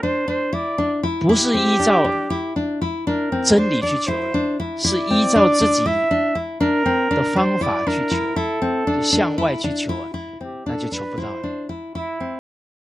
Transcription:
0.03 D4 C5
0.28 D4 C5
0.53 E4 D5
0.78 D4
1.03 E4
1.29 E4 G4
1.54 C4
1.79 D4
2.05 D4
2.30 E4
2.56 D4
2.82 E4
3.07 D4 A#4
3.32 C4
3.57 D4 C5
3.82 D4 D5
4.07 E4 C5
4.34 D4
4.60 E4
4.84 E4 D5
5.10 C4
5.36 D4
5.61 D4
5.86 E4 E5
6.11 D4
6.35 E4
6.60 D4 A#4
6.86 C4
7.11 D4
7.36 D4 C5
7.61 E4 D5
7.87 D4 A#4
8.11 E4
8.36 E4 A4
8.62 C4
8.87 D4
9.13 D4
9.38 E4
9.64 D4
9.89 E4
10.14 E4
10.41 C4 G4
10.66 D4 A4
10.92 D4 B4
11.18 E4 C5
11.44 D4
11.69 E4
11.95 E4
12.20 C4

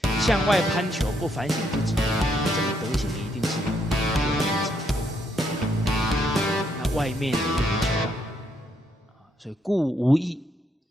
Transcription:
0.04 A1 A2, kick, open hi-hat
0.28 D2 D3, kick
0.52 G2 G3, snare, open hi-hat
0.89 snare
1.01 kick, open hi-hat
1.49 snare, open hi-hat
1.73 A1 A2
1.97 A1 A2, kick, open hi-hat
2.21 D2 D3, kick
2.45 G2 G3, snare, open hi-hat
2.83 snare
2.94 kick, open hi-hat
3.08 snare
3.43 snare, open hi-hat
3.67 A1 A2
3.92 A1 A2, kick, open hi-hat
4.16 D2 D3, kick
4.39 G2 G3, snare, open hi-hat
4.78 snare
4.89 kick, open hi-hat
5.38 snare, open hi-hat
5.62 A1 A2
5.87 A1 A2, kick, open hi-hat
6.11 D2 D3, kick
6.35 G2 G3, snare, open hi-hat
6.85 kick, open hi-hat
6.98 snare
7.33 E2 E3, snare, open hi-hat
7.58 A1 A2, kick
7.82 A1 A2 E3 A3, kick, crash

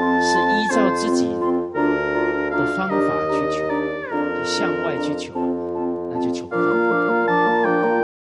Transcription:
Already playing: F2 A5
0.00 C4 F4 C6
0.35 C4 F4 C6
0.70 F2 C4 F4 C5 C6
1.05 C4 F4 C6
1.40 C4 F4 C6
1.74 D2 D4 F4 A#4 A#5
2.14 D4 F4 A#5
2.51 D4 F4 F5 A#5
2.89 D#2 D4 G4 D#5 A#5
3.29 D4 G4 A#5
3.69 D4 G4 D5 A#5
4.10 F2 D4 F4 A#4 A#5
4.53 F4 A#5
4.57 D4
4.96 D4 F4 A#5
5.35 F2 C4 F4 A5
5.74 C4 F4 A5
6.15 C4 F4 A5
6.52 A#2 F3 D4 F5 D6
6.72 A#3 F4 A#5
6.91 F3 D4 D6
7.09 A#3 F4 A#5
7.28 F3 D4 A5 D6
7.47 A#3 F4 A#5
7.65 F3 D4 G5 D6
7.83 A#3 F4 A#5

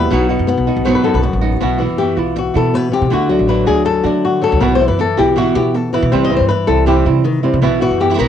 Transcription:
Already playing: G3 A3 B3 E4 G4 B4
0.11 B1 B2 F#3 B3 D#4 F#4
0.29 B3 D#4 F#4
0.39 F#2
0.47 B3, muted nylon-string guitar stroke
0.57 B1
0.67 B3 D#4 F#4
0.77 B1
0.85 B2 F#3 B3 D#4 F#4 C5
0.95 B4
1.04 F#2 B3 D#4 F#4 A4
1.14 B1 B4
1.23 F#4, muted nylon-string guitar stroke
1.33 A1
1.41 B3 D#4 F#4
1.61 B1 B2 E3 B3 E4 F#4
1.78 E3 B3 E4 F#4
1.89 F#2
1.98 E3 B3 E4 F#4 G4
2.17 B1 B3 E4 F4 F#4
2.36 F#4, muted nylon-string guitar stroke
2.54 B2 B3 E4 F#4 A4
2.74 B2 B4
2.92 C3 G4
3.02 B2
3.10 D2 D3 A3 D4 F#4
3.29 F#3 A3 D4 F#4
3.39 A1
3.48 D3 A3 D4 F#4 B4
3.66 D2 A3 D4 F#4 G#4
3.85 A4, muted nylon-string guitar stroke
4.03 D3 A3 D4 F#4
4.25 F#4
4.42 F#3 A4
4.52 C#2
4.60 B1 B2 E3 B3 E4 F#4 B4
4.75 C5
4.79 E3 B3 E4 F#4
4.88 F#2 B4
4.99 A4, muted nylon-string guitar stroke
5.17 B1 B3 E4 F#4 G4
5.36 B2 E3 B3 E4 F#4
5.55 B2 B3 E4 F#4 G4
5.74 A4, muted nylon-string guitar stroke
5.93 E3 B3 E4 F#4 B4
6.03 B2
6.12 C2 C3 E3 G3 C4 E4 C5
6.25 D#5
6.30 E3 G3 C4 E4
6.37 G2 C5
6.49 B4, muted nylon-string guitar stroke
6.67 C2 G3 C4 E4 A4
6.86 C3 E3 G3 C4 E4 G4
7.06 C3 G3 C4 E4
7.24 D#3, muted nylon-string guitar stroke
7.43 C3 G3 C4 E4
7.53 C3
7.62 B1 B2 E3 B3 E4 F#4
7.81 E3 B3 E4 F#4
7.91 F#2
8.00 B3 E4 F#4 G4
8.10 E3 B3 E4 F#4
8.14 E3 B3 E4 F#4
8.19 B1 B2 E3 B3 E4 F#4 A#4

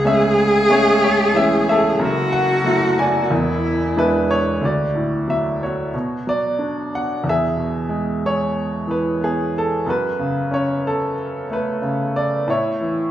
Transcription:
Already playing: C#2 G#4
0.05 G#3 A3 C#4 E5
0.69 G#3 A3 C#4 G#4 C#5
1.04 C#5
1.34 E3 A3 C#4 E5
1.69 A4 E5
1.99 F#1 F#2 F#4
2.33 F#5
2.65 F#3 A3 E4
2.99 D5 G#5
3.23 F#4
3.30 E1 E2 E4
3.96 G#3 D4 E4 B4
4.31 C#5
4.61 D2
4.65 F#4 D5
4.95 A2
5.28 F#3 E5
5.63 F#4 C#5
5.94 B2
6.27 F#3 D5
6.59 D4
6.95 F#5
7.24 E2
7.29 G#4 E5
7.57 B2
7.89 G#3
8.26 C#5
8.87 E3 B4
9.21 B3 G#4
9.58 A4
9.86 F#2 F#4 B4
10.19 C#3
10.51 C#4 C#5
10.87 A4
11.50 A3 B4
11.82 C#3
12.16 D5
12.48 A2 E4 C#5
12.81 E3

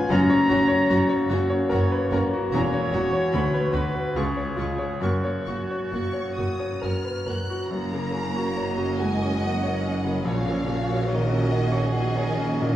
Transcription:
Already playing: C#4 F4 B4 C#5 G#5
0.09 F#1 F#2 A#3 C#4 F#4 A#5
0.30 C#5
0.49 F#1 F#2 C#4 F#4 A#5
0.68 C#5
0.90 F#1 F#2 C#4 F#4 A#5
1.09 C#5
1.30 F#1 F#2 C#4 F#4 A#5
1.50 C#5
1.69 F#1 F#2 C#4 F#4 A#4 C#5 A#5
1.92 B4
2.11 F#1 F#2 C#4 F#4 A#4 A#5
2.33 F#4
2.52 E1 E2 C#4 F#4 C#5 A#5
2.74 C#5
2.92 E1 E2 C#4 F#4 A#5
3.13 C#5
3.31 D2 B3 F#4 B5
3.54 B4
3.72 D2 B3 F#4 B4 B5
3.95 B4
4.15 C#2 G#3 F4 G#4 C#6
4.37 C#5
4.56 C#2 G#3 F4
4.60 C#6
4.78 C#5
5.00 F#1 F#2 A#3 F#4 A#4 C#6
5.24 C#5
5.46 F#1 F#2 A#3 F#4 C#6
5.71 C#5
5.92 F#1 F#2 A#3 F#4 C#6
6.13 C#5
6.36 F#1 F#2 A#3 F#4 D#6
6.59 C#5
6.82 F#1 F#2 A#3 F#4 A#4 F6
7.04 B4
7.26 F#1 F#2 A#3 F#4 A#4 F#6
7.50 F#4
7.69 F#1 F#2 A#3 F#4 A#5
7.92 C#3 C#4 A#4
8.13 A#3 C#4 F#4
8.34 C#4 F#4 A#4
8.56 A#3 F#4 C#5 D#5
8.77 C#4 F#4 A#4
8.98 G#3 A#3 F#4 F#5 G#5
9.22 C#4 A#4 C#6
9.41 F#3 F#5
9.45 A#3 F#4
9.63 C#4 A#4 C#5
9.84 A#3 C#4 F#4
10.04 C#3 C#4 A#4
10.25 A#1 F3 A#3 F#4 C#5 F5
10.46 A#2 C#4 A#4
10.67 A#3 C#4 F#4 C#5
10.88 C#4 F#4 A#4
11.08 D#3 A#3 F#4 A#4 C#5 D#5
11.29 C#4 F#4 A#4
11.50 A#3 F#4 G#4 F#5
11.72 C#4 A#4 C#6
11.92 D#3 A#3 F#4 D#5 F#5
12.15 C#4 A#4 C#5
12.37 A#3 C#4 F#4
12.60 A#2 C#4 A#4

